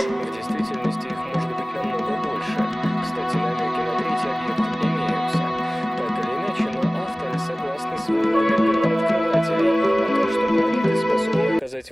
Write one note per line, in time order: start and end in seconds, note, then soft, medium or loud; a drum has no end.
0.09 8.05 E3 medium
0.09 8.05 B3 medium
0.09 8.05 F#4 medium
0.09 high conga medium
0.23 muted conga soft
0.49 muted conga soft
0.49 high conga medium
0.59 high conga medium
0.74 muted conga soft
0.84 high conga medium
0.84 low conga medium
1.10 muted conga soft
1.10 high conga medium
1.34 muted conga soft
1.34 low conga loud
1.58 muted conga soft
1.84 high conga medium
1.99 muted conga soft
2.09 high conga medium
2.24 muted conga soft
2.47 muted conga soft
2.47 high conga medium
2.58 high conga medium
2.73 muted conga soft
2.83 high conga medium
2.83 low conga loud
3.08 muted conga soft
3.33 muted conga soft
3.33 high conga medium
3.33 low conga loud
3.59 muted conga soft
3.98 muted conga soft
4.09 high conga medium
4.23 muted conga soft
4.48 muted conga soft
4.48 high conga medium
4.58 high conga loud
4.73 muted conga soft
4.83 high conga loud
4.83 low conga medium
5.09 muted conga soft
5.09 high conga medium
5.33 muted conga medium
5.33 low conga loud
5.58 muted conga soft
5.83 high conga medium
5.98 muted conga soft
6.09 high conga medium
6.23 muted conga medium
6.48 muted conga soft
6.48 high conga medium
6.59 high conga loud
6.73 muted conga soft
6.83 high conga loud
6.83 low conga loud
7.08 muted conga soft
7.33 muted conga soft
7.33 high conga medium
7.33 low conga medium
7.58 muted conga soft
7.98 muted conga soft
8.08 11.59 A3 medium
8.08 8.22 E4 medium
8.08 11.59 E4 medium
8.08 11.59 B4 medium
8.08 high conga medium
8.24 muted conga soft
8.34 8.47 E4 medium
8.34 8.85 C#5 loud
8.49 muted conga soft
8.49 high conga medium
8.58 8.73 E4 medium
8.58 high conga loud
8.74 muted conga soft
8.84 8.92 B4 medium
8.84 9.60 E5 loud
8.84 high conga loud
8.84 low conga medium
9.09 muted conga soft
9.09 high conga medium
9.23 9.33 B4 medium
9.33 9.47 E5 loud
9.33 muted conga soft
9.33 low conga medium
9.48 9.58 B4 medium
9.58 9.72 E4 medium
9.58 10.08 C#5 loud
9.58 muted conga soft
9.83 9.91 G4 medium
9.83 high conga medium
9.98 muted conga soft
10.08 10.22 C#4 medium
10.08 10.24 C#5 loud
10.08 high conga medium
10.23 10.33 G4 medium
10.23 10.58 B4 loud
10.23 muted conga medium
10.48 10.58 E4 medium
10.48 muted conga soft
10.48 high conga medium
10.58 11.30 B4 loud
10.58 high conga medium
10.73 10.82 B3 loud
10.73 muted conga soft
10.84 10.92 G4 medium
10.84 high conga medium
10.84 low conga loud
11.09 11.17 A4 medium
11.09 muted conga soft
11.33 11.59 A4 loud
11.33 11.48 B4 medium
11.33 muted conga medium
11.33 high conga medium
11.33 low conga medium
11.48 11.58 E4 medium